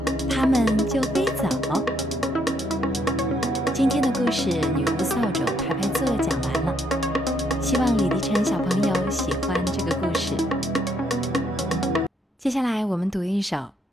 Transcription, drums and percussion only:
0.07 cross-stick, closed hi-hat
0.19 closed hi-hat
0.31 closed hi-hat, ride
0.43 cross-stick
0.54 closed hi-hat, ride
0.67 cross-stick, closed hi-hat
0.79 closed hi-hat
1.02 cross-stick, closed hi-hat, ride
1.15 snare, closed hi-hat
1.27 cross-stick, closed hi-hat
1.51 closed hi-hat, ride
1.63 cross-stick, closed hi-hat
1.74 closed hi-hat, ride
1.87 cross-stick
1.99 snare, closed hi-hat
2.11 closed hi-hat
2.23 cross-stick, closed hi-hat, ride
2.46 cross-stick, closed hi-hat, ride
2.59 closed hi-hat
2.71 closed hi-hat, ride
2.83 cross-stick
2.94 closed hi-hat, ride
3.07 cross-stick, snare, closed hi-hat
3.19 closed hi-hat, ride
3.43 cross-stick, closed hi-hat
3.55 closed hi-hat, ride
3.67 cross-stick, closed hi-hat
3.79 ride
3.91 closed hi-hat
4.03 cross-stick, closed hi-hat
4.15 closed hi-hat, ride
4.27 cross-stick
4.38 closed hi-hat, ride
4.51 closed hi-hat
4.63 cross-stick, closed hi-hat, ride
4.87 cross-stick, snare, closed hi-hat
4.99 snare, closed hi-hat
5.10 snare, closed hi-hat
5.23 cross-stick, snare, ride
5.35 closed hi-hat
5.47 cross-stick, closed hi-hat
5.59 closed hi-hat, ride
5.71 cross-stick
5.83 snare, closed hi-hat, ride
5.95 cross-stick, closed hi-hat
6.07 closed hi-hat, ride
6.31 cross-stick, closed hi-hat
6.43 closed hi-hat
6.54 cross-stick, closed hi-hat, ride
6.79 closed hi-hat, ride
6.90 cross-stick, snare, closed hi-hat
7.02 closed hi-hat, ride
7.15 cross-stick
7.27 closed hi-hat, ride
7.39 closed hi-hat, ride
7.51 cross-stick, closed hi-hat
7.63 ride
7.75 cross-stick, closed hi-hat
7.87 closed hi-hat
7.98 closed hi-hat, ride
8.11 cross-stick
8.22 closed hi-hat, ride
8.35 cross-stick, closed hi-hat
8.46 closed hi-hat, ride
8.59 ride
8.71 cross-stick, closed hi-hat
8.83 snare, closed hi-hat
8.95 cross-stick, closed hi-hat
9.18 closed hi-hat, ride
9.31 cross-stick, closed hi-hat
9.43 closed hi-hat, ride
9.55 cross-stick
9.66 snare, closed hi-hat, ride
9.79 closed hi-hat
9.90 cross-stick, closed hi-hat, ride
10.15 cross-stick, closed hi-hat, ride
10.27 closed hi-hat
10.39 closed hi-hat, ride
10.51 cross-stick
10.63 closed hi-hat, ride
10.74 cross-stick, snare, closed hi-hat
10.87 closed hi-hat, ride
11.11 cross-stick, closed hi-hat, ride
11.23 closed hi-hat, ride
11.34 cross-stick, closed hi-hat, ride
11.48 ride
11.59 closed hi-hat, ride
11.71 cross-stick, closed hi-hat
11.83 closed hi-hat, ride
11.95 cross-stick

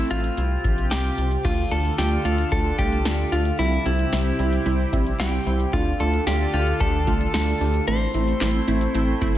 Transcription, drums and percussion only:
0.11 closed hi-hat
0.24 closed hi-hat
0.37 closed hi-hat
0.64 kick, closed hi-hat
0.78 closed hi-hat
0.91 snare, closed hi-hat
1.18 closed hi-hat
1.31 closed hi-hat
1.45 kick, closed hi-hat, crash
1.71 closed hi-hat
1.85 closed hi-hat
1.98 snare, closed hi-hat
2.25 closed hi-hat
2.38 closed hi-hat
2.52 kick, closed hi-hat
2.79 kick, closed hi-hat
2.92 closed hi-hat
3.05 snare, closed hi-hat
3.32 closed hi-hat
3.45 closed hi-hat
3.59 closed hi-hat
3.86 closed hi-hat
3.99 closed hi-hat
4.13 snare, closed hi-hat
4.39 closed hi-hat
4.53 closed hi-hat
4.66 closed hi-hat
4.93 kick, closed hi-hat
5.07 closed hi-hat
5.20 snare, closed hi-hat
5.47 closed hi-hat
5.60 closed hi-hat
5.73 kick, closed hi-hat
6.00 closed hi-hat
6.14 closed hi-hat
6.27 snare, closed hi-hat
6.53 closed hi-hat
6.67 closed hi-hat
6.80 kick, closed hi-hat
7.07 kick, closed hi-hat
7.21 closed hi-hat
7.34 snare, closed hi-hat
7.61 open hi-hat
7.74 closed hi-hat
7.87 closed hi-hat
8.14 closed hi-hat
8.28 closed hi-hat
8.41 snare, clap, closed hi-hat
8.68 closed hi-hat
8.81 closed hi-hat
8.95 closed hi-hat
9.22 kick, closed hi-hat

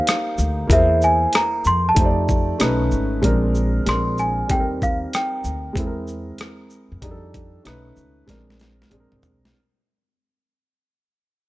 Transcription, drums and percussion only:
0.07 cross-stick, closed hi-hat
0.38 shaker
0.70 kick, closed hi-hat
1.02 shaker
1.33 cross-stick, closed hi-hat
1.65 shaker
1.96 kick, closed hi-hat
2.29 kick, shaker
2.60 cross-stick, closed hi-hat
2.91 shaker
3.23 kick, closed hi-hat
3.55 shaker
3.86 cross-stick, closed hi-hat
4.18 shaker
4.49 kick, closed hi-hat
4.82 kick, shaker
5.13 cross-stick, closed hi-hat
5.44 shaker
5.76 kick, closed hi-hat
6.07 shaker
6.38 cross-stick, closed hi-hat
6.70 shaker
7.02 kick, closed hi-hat
7.34 kick, closed hi-hat, shaker
7.65 cross-stick, closed hi-hat
7.96 shaker
8.28 kick, snare, closed hi-hat
8.50 snare
8.60 snare, closed hi-hat, shaker
8.82 snare
8.91 closed hi-hat, mid tom
9.12 mid tom
9.23 floor tom, shaker
9.45 snare

